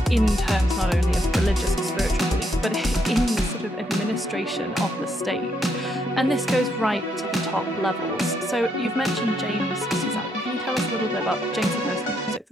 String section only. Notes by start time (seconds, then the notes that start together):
Already playing: F#4
0.06 E3 F#3 G3 B3
3.49 D3 F#3 A3 B3 F#4
5.21 C#3 F#3 F#4 B4
6.92 E3 G3
8.63 C#3 F#3 A3 A4
10.35 D3 B3 B4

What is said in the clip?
in terms not only of religious or spiritual belief, but in the sort of administration of the state. And this goes right to the top levels. So you've mentioned James, Suzannah. Can you tell us a little bit about James I and Sixth